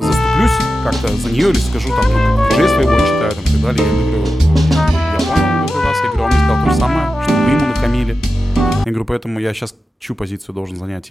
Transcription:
0.00 0.11 D#2 medium
0.00 0.11 A3 medium
0.00 0.11 C4 medium
0.00 0.11 D#4 medium
0.00 1.05 A4 loud
0.12 0.58 B1 medium
0.12 kick soft
0.12 ride medium
0.44 kick medium
0.60 1.06 C2 medium
0.60 hi-hat pedal medium
0.60 ride medium
0.92 snare soft
0.92 ride soft
1.07 1.54 E1 medium
1.07 kick soft
1.07 ride medium
1.24 snare soft
1.39 snare soft
1.54 2.01 B1 medium
1.54 kick soft
1.54 hi-hat pedal medium
1.54 ride medium
1.87 2.07 B4 medium
1.87 ride soft
2.02 2.49 A1 medium
2.02 2.36 C5 medium
2.02 kick soft
2.02 ride medium
2.37 2.55 C#5 loud
2.50 2.96 C2 medium
2.50 2.98 A3 medium
2.50 2.98 E4 medium
2.50 2.98 G4 medium
2.50 2.98 C5 medium
2.50 2.83 D5 loud
2.50 kick soft
2.50 hi-hat pedal medium
2.50 ride medium
2.82 3.27 D5 loud
2.82 kick medium
2.82 ride soft
2.98 3.44 E2 medium
2.98 3.27 E3 soft
2.98 3.27 D4 medium
2.98 3.27 G4 medium
2.98 3.27 B4 medium
2.98 ride medium
3.31 ride medium
3.45 3.92 D2 medium
3.45 kick soft
3.45 hi-hat pedal medium
3.45 ride medium
3.78 4.38 D#4 medium
3.78 4.39 A4 medium
3.78 4.39 C5 medium
3.78 ride medium
3.92 4.39 B1 medium
3.92 kick soft
4.24 snare soft
4.40 4.87 D#2 medium
4.40 hi-hat pedal medium
4.55 snare medium
4.71 snare medium
4.76 4.89 D#4 medium
4.87 5.35 E2 medium
4.87 kick medium
4.87 crash medium
4.93 5.25 E4 medium
5.19 snare medium
5.19 ride medium
5.24 5.71 G4 loud
5.35 5.83 F#2 medium
5.35 5.65 E3 medium
5.35 5.65 B3 medium
5.35 5.65 D4 medium
5.35 5.66 G4 medium
5.35 hi-hat pedal medium
5.68 6.19 B4 loud
5.68 ride medium
5.83 6.14 G2 medium
5.83 kick soft
6.15 6.65 G4 medium
6.15 muted upright bass stroke soft
6.15 kick medium
6.31 6.78 D2 medium
6.31 kick soft
6.31 snare soft
6.31 hi-hat pedal medium
6.31 ride medium
6.64 6.79 E3 medium
6.64 6.79 B3 medium
6.64 6.79 D4 medium
6.64 6.73 F#4 medium
6.64 6.80 G4 medium
6.64 kick soft
6.79 7.26 B1 medium
6.79 7.15 E4 medium
6.79 kick soft
6.79 ride soft
7.13 8.08 D4 medium
7.27 7.43 A1 medium
7.27 7.57 E3 medium
7.27 7.57 B3 medium
7.27 7.57 D4 medium
7.27 7.57 G4 medium
7.27 kick soft
7.27 hi-hat pedal soft
7.27 ride medium
7.43 7.58 G1 medium
7.59 7.74 E1 medium
7.59 ride soft
7.75 8.22 G1 medium
7.75 kick soft
7.75 ride medium
8.23 8.70 F#1 medium
8.23 kick soft
8.23 hi-hat pedal medium
8.23 ride medium
8.55 8.70 E3 medium
8.55 8.70 B3 medium
8.55 8.70 D4 medium
8.55 8.76 F#4 medium
8.55 8.71 G4 medium
8.55 ride soft
8.71 8.85 G1 medium
8.71 8.85 G4 medium
8.71 kick soft
8.71 ride medium

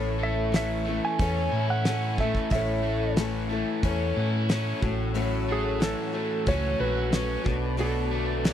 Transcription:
0.00 0.98 A1 loud
0.00 0.54 A2 medium
0.00 1.19 E3 medium
0.00 0.18 A3 medium
0.00 0.52 A3 medium
0.00 7.41 A3 medium
0.00 0.53 C#4 medium
0.00 0.54 E4 medium
0.00 0.54 A4 medium
0.00 2.48 E5 medium
0.00 4.77 C#6 medium
0.19 0.85 A3 medium
0.23 0.55 E5 medium
0.52 3.17 E3 medium
0.52 0.86 A3 medium
0.52 0.87 C#4 medium
0.52 0.87 E4 medium
0.52 0.86 A4 medium
0.52 snare loud
0.52 open hi-hat soft
0.56 1.06 E5 medium
0.85 2.18 A3 medium
0.85 1.20 C#4 soft
0.85 1.20 E4 soft
0.85 1.20 A4 soft
0.90 1.20 A3 soft
1.05 1.66 G#5 medium
1.19 1.47 E2 medium
1.19 1.85 A2 medium
1.19 2.53 E3 medium
1.19 1.86 A3 medium
1.19 1.88 C#4 medium
1.19 1.88 E4 medium
1.19 1.89 A4 medium
1.19 kick loud
1.19 open hi-hat soft
1.52 2.36 A2 medium
1.52 4.16 E4 medium
1.70 2.20 F#5 medium
1.85 2.19 A3 medium
1.85 2.19 C#4 medium
1.85 2.19 E4 medium
1.85 snare medium
1.85 open hi-hat soft
1.89 2.18 A4 medium
2.18 2.53 A3 soft
2.18 2.53 C#4 soft
2.18 2.52 E4 soft
2.18 2.52 A4 soft
2.18 2.50 E5 medium
2.18 kick medium
2.35 kick medium
2.50 3.62 A1 medium
2.50 3.18 A2 medium
2.50 3.84 E3 medium
2.50 3.14 E5 medium
2.50 4.80 F#5 medium
2.50 kick loud
2.50 open hi-hat medium
2.54 3.17 A3 medium
2.54 3.18 C#4 medium
2.54 3.19 E4 medium
2.54 3.20 A4 medium
2.83 3.49 A3 medium
3.17 4.82 E3 medium
3.17 3.51 A3 medium
3.17 3.51 C#4 medium
3.17 3.50 E4 medium
3.17 3.48 A4 medium
3.17 snare loud
3.17 open hi-hat soft
3.50 3.83 A3 soft
3.50 3.83 C#4 soft
3.50 3.84 E4 soft
3.50 3.83 A4 soft
3.83 4.11 E2 medium
3.83 4.49 A2 medium
3.83 4.50 E3 medium
3.83 4.49 A3 medium
3.83 4.49 C#4 medium
3.83 4.49 E4 medium
3.83 4.51 A4 medium
3.83 kick loud
3.83 open hi-hat medium
4.16 4.72 A2 medium
4.16 4.82 E4 medium
4.49 4.82 A3 medium
4.49 4.81 C#4 medium
4.49 4.82 E4 medium
4.49 4.81 A4 medium
4.49 snare loud
4.49 open hi-hat medium
4.81 5.93 A1 medium
4.81 5.13 A2 medium
4.81 5.14 F#3 soft
4.81 5.14 A3 soft
4.81 5.15 C#4 medium
4.81 5.15 F#4 soft
4.81 7.43 F#5 medium
4.81 7.43 E6 medium
4.81 kick loud
5.14 5.81 A2 medium
5.14 5.81 E3 medium
5.14 5.80 F#3 medium
5.14 5.81 A3 medium
5.14 5.80 C#4 medium
5.14 5.82 F#4 loud
5.14 open hi-hat medium
5.49 6.13 A3 medium
5.49 5.81 G#4 medium
5.80 7.45 E3 medium
5.80 6.14 F#3 medium
5.80 6.13 A3 medium
5.80 6.12 C#4 medium
5.80 6.11 F#4 medium
5.80 6.50 A4 medium
5.80 snare loud
5.80 open hi-hat soft
6.12 6.45 F#3 soft
6.12 6.47 A3 soft
6.12 6.47 C#4 soft
6.12 6.46 F#4 soft
6.46 6.75 C#2 medium
6.46 7.13 A2 medium
6.46 7.13 E3 medium
6.46 7.11 F#3 medium
6.46 7.13 A3 medium
6.46 7.13 C#4 medium
6.46 7.13 F#4 medium
6.46 6.79 C#5 loud
6.46 kick loud
6.46 open hi-hat soft
6.80 7.35 A#1 medium
6.80 7.46 F#4 medium
6.80 7.75 B4 medium
7.12 7.46 F#3 medium
7.12 7.46 A3 medium
7.12 7.45 C#4 medium
7.12 7.43 F#4 medium
7.12 snare loud
7.12 open hi-hat medium
7.44 8.53 B1 medium
7.44 7.77 B2 medium
7.44 7.77 A3 soft
7.44 7.77 D4 soft
7.44 7.78 F#4 medium
7.44 8.53 B4 medium
7.44 8.53 A5 medium
7.44 8.53 D6 medium
7.44 kick loud
7.77 8.44 B2 medium
7.77 8.43 F#3 medium
7.77 8.45 A3 medium
7.77 8.45 D4 medium
7.77 8.45 F#4 medium
7.77 8.53 A4 medium
7.77 open hi-hat medium
8.11 8.53 A3 medium
8.44 8.53 F#3 medium
8.44 8.53 A3 medium
8.44 8.53 D4 medium
8.44 8.53 F#4 medium
8.44 snare loud
8.44 open hi-hat medium

